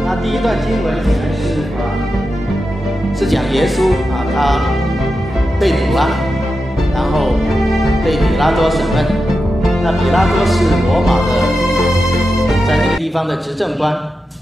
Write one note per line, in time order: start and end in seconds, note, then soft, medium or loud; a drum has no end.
0.00 0.26 F1 medium
0.00 1.07 F1 medium
0.00 1.01 C3 soft
0.00 1.01 A3 soft
0.00 0.34 C4 medium
0.00 1.05 F4 medium
0.00 1.03 F5 medium
0.15 0.26 F3 medium
0.33 0.97 F1 soft
0.33 0.42 A3 soft
0.33 0.44 C4 medium
0.33 0.70 D4 medium
0.33 0.43 C5 soft
0.33 0.44 F5 soft
0.51 0.62 F4 medium
0.68 0.80 F3 medium
0.68 0.78 A3 soft
0.68 1.04 C4 medium
0.68 0.78 C5 soft
0.68 0.79 F5 soft
1.05 3.93 G1 medium
1.05 1.69 G1 medium
1.05 3.87 A#2 medium
1.05 3.87 D3 soft
1.05 1.16 G3 medium
1.05 1.14 G3 soft
1.05 1.41 A#3 medium
1.05 1.77 D4 medium
1.05 1.14 A#4 soft
1.05 1.75 D5 medium
1.05 1.15 D5 medium
1.05 taiko medium
1.22 1.33 G4 medium
1.41 1.49 G3 soft
1.41 1.77 C4 medium
1.41 1.52 G4 medium
1.41 1.49 A#4 soft
1.41 1.51 D5 soft
1.59 1.70 G3 medium
1.59 taiko medium
1.77 2.41 G1 medium
1.77 1.86 G3 soft
1.77 1.87 A#3 medium
1.77 2.50 A#3 medium
1.77 2.31 G4 medium
1.77 1.86 A#4 soft
1.77 1.87 D5 soft
1.77 2.30 G5 medium
1.95 2.06 A#3 medium
2.13 2.21 G3 soft
2.13 2.24 G3 medium
2.13 2.21 A#4 soft
2.13 2.22 D5 soft
2.13 taiko medium
2.30 2.48 F4 medium
2.30 2.42 G4 medium
2.30 2.48 F5 medium
2.48 3.12 G1 medium
2.48 2.83 G3 soft
2.48 2.57 G3 soft
2.48 2.60 G3 medium
2.48 3.20 E4 medium
2.48 2.57 A#4 soft
2.48 2.58 D5 soft
2.48 3.20 E5 medium
2.48 taiko medium
2.84 2.92 G3 soft
2.84 3.20 A#3 medium
2.84 2.96 A#3 medium
2.84 2.92 A#4 soft
2.84 2.92 D5 soft
3.03 3.14 G3 medium
3.20 3.83 G1 medium
3.20 3.29 G3 soft
3.20 3.92 A#3 medium
3.20 3.56 D4 medium
3.20 3.32 D4 medium
3.20 3.29 A#4 medium
3.20 3.55 D5 medium
3.20 3.29 D5 soft
3.40 3.50 G4 medium
3.54 3.64 G3 soft
3.54 3.67 G3 medium
3.54 3.73 G4 medium
3.54 3.65 A#4 medium
3.54 3.64 D5 soft
3.54 3.72 G5 medium
3.72 3.91 A4 medium
3.72 3.90 A5 medium
3.89 6.78 C2 medium
3.89 4.54 C2 medium
3.89 4.03 C3 medium
3.89 6.60 E3 medium
3.89 4.00 G3 soft
3.89 6.60 C4 medium
3.89 4.27 C4 medium
3.89 5.34 G4 medium
3.89 4.00 C5 soft
3.89 3.99 E5 medium
3.89 5.33 G5 medium
3.89 taiko medium
4.11 4.21 C4 medium
4.26 4.36 G3 soft
4.26 4.63 A#3 medium
4.26 4.38 C4 medium
4.26 4.36 C5 soft
4.26 4.34 E5 medium
4.45 4.56 C3 medium
4.45 taiko medium
4.62 5.26 C2 medium
4.62 4.74 E3 medium
4.62 4.72 G3 medium
4.62 5.19 A3 medium
4.62 4.72 C5 medium
4.62 4.70 E5 medium
4.62 taiko low-mid soft
4.82 4.92 E3 medium
4.98 5.10 C3 medium
4.98 5.07 G3 soft
4.98 5.07 C5 soft
4.98 5.06 E5 soft
4.98 taiko medium
5.17 5.28 C4 medium
5.17 taiko low-mid soft
5.33 5.97 C2 medium
5.33 5.46 C3 medium
5.33 5.43 G3 medium
5.33 5.70 G3 medium
5.33 6.77 E4 medium
5.33 5.43 C5 medium
5.33 5.41 E5 medium
5.33 6.74 E5 medium
5.33 taiko medium
5.53 taiko low-mid soft
5.69 5.82 E3 medium
5.69 5.79 G3 soft
5.69 6.07 A#3 medium
5.69 5.79 C5 medium
5.69 5.77 E5 medium
5.89 5.99 C3 medium
6.06 6.69 C2 medium
6.06 6.14 G3 medium
6.06 6.18 G3 medium
6.06 6.42 A3 medium
6.06 6.14 C5 medium
6.06 6.14 E5 medium
6.24 6.35 C4 medium
6.24 taiko low-mid soft
6.41 6.53 C3 medium
6.41 6.49 G3 medium
6.41 6.78 G3 medium
6.41 6.49 C5 medium
6.41 6.50 E5 soft
6.76 9.64 D1 medium
6.76 7.40 D2 medium
6.76 6.88 D3 medium
6.76 12.44 F3 medium
6.76 7.12 F3 medium
6.76 6.86 F3 medium
6.76 12.48 A3 medium
6.76 7.47 D4 medium
6.76 6.86 A4 medium
6.76 7.47 D5 medium
6.76 6.86 A5 medium
6.76 taiko loud
6.96 7.06 D4 medium
7.13 7.21 F3 medium
7.13 8.20 A3 medium
7.13 7.24 D4 medium
7.13 7.21 A4 medium
7.13 7.22 A5 medium
7.31 7.42 D3 medium
7.31 taiko medium
7.48 8.12 D2 medium
7.48 7.56 F3 medium
7.48 7.60 F3 medium
7.48 8.02 G4 loud
7.48 7.56 A4 medium
7.48 8.02 G5 medium
7.48 7.58 A5 medium
7.48 taiko low-mid medium
7.68 7.78 F3 medium
7.84 7.95 D3 medium
7.84 7.93 F3 medium
7.84 7.93 A4 medium
7.84 7.93 A5 medium
7.84 taiko medium
8.02 8.13 D4 medium
8.02 8.20 F4 medium
8.02 8.20 F5 medium
8.02 taiko low-mid soft
8.19 8.83 D2 medium
8.19 8.31 D3 loud
8.19 8.28 F3 medium
8.19 8.55 G3 medium
8.19 8.91 E4 medium
8.19 8.28 A4 medium
8.19 8.92 E5 medium
8.19 8.29 A5 medium
8.19 taiko medium
8.39 taiko low-mid medium
8.55 8.63 F3 medium
8.55 8.66 F3 medium
8.55 8.91 F3 medium
8.55 8.63 A4 medium
8.55 8.65 A5 medium
8.74 8.85 D3 medium
8.91 9.55 D2 medium
8.91 8.99 F3 medium
8.91 9.27 A3 medium
8.91 9.02 A3 medium
8.91 9.27 D4 medium
8.91 8.99 A4 medium
8.91 9.27 D5 medium
8.91 8.99 A5 medium
8.91 taiko mid medium
9.09 9.20 D4 medium
9.09 taiko high medium
9.26 9.38 D3 loud
9.26 9.35 F3 medium
9.26 9.62 G3 medium
9.26 9.35 A4 medium
9.26 9.36 A5 medium
9.26 taiko high loud
9.45 taiko low loud
9.62 12.50 F1 medium
9.62 10.26 F2 medium
9.62 9.74 F3 loud
9.62 9.98 F3 medium
9.62 9.72 F3 medium
9.62 11.02 F4 loud
9.62 9.72 A4 medium
9.62 11.02 F5 medium
9.62 9.72 A5 medium
9.62 taiko medium
9.81 9.92 F4 medium
9.98 10.08 F3 medium
9.98 10.33 A3 medium
9.98 10.09 F4 medium
9.98 10.08 A4 medium
9.98 10.06 A5 medium
10.17 10.27 F3 loud
10.17 taiko medium
10.34 10.97 F2 medium
10.34 10.43 F3 medium
10.34 10.69 A3 medium
10.34 10.45 A3 medium
10.34 10.43 A4 medium
10.34 10.43 A5 medium
10.34 taiko low-mid medium
10.53 10.63 A3 medium
10.70 10.78 F3 medium
10.70 10.81 F3 loud
10.70 11.06 C4 medium
10.70 10.79 A4 medium
10.70 10.78 A5 medium
10.70 taiko medium
10.88 10.99 F4 medium
10.88 taiko low-mid medium
11.06 11.69 F2 medium
11.06 11.15 F3 medium
11.06 11.17 F3 loud
11.06 11.42 A3 medium
11.06 11.15 A4 medium
11.06 12.49 C5 loud
11.06 11.14 A5 medium
11.06 12.46 C6 loud
11.06 taiko medium
11.24 taiko low-mid medium
11.41 11.50 F3 medium
11.41 11.53 A3 medium
11.41 11.77 D4 medium
11.41 11.50 A4 medium
11.41 11.49 A5 medium
11.61 11.71 F3 medium
11.76 12.40 F2 medium
11.76 11.85 F3 medium
11.76 12.12 C4 medium
11.76 11.88 C4 medium
11.76 11.85 A4 medium
11.76 11.85 A5 medium
11.95 12.06 F4 medium
11.95 taiko low-mid medium
12.13 12.21 F3 medium
12.13 12.24 F3 loud
12.13 12.48 A3 medium
12.13 12.21 A4 medium
12.13 12.21 A5 medium
12.48 12.98 G1 medium
12.48 12.98 G2 loud
12.48 12.56 D3 medium
12.48 12.98 D3 medium
12.48 12.59 G3 loud
12.48 12.98 G3 medium
12.48 12.85 A#3 medium
12.48 12.56 A#4 medium
12.48 12.98 A#4 loud
12.48 12.57 G5 medium
12.48 12.98 A#5 loud
12.48 taiko loud
12.67 12.77 G4 medium
12.84 12.93 D3 medium
12.84 12.98 C4 loud
12.84 12.96 G4 medium
12.84 12.93 A#4 medium
12.84 12.93 G5 medium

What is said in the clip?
那第一段经文显然是啊，是讲耶稣啊，他被捕了，然后被比拉多审问。那比拉多是罗马的啊，在那个地方的执政官，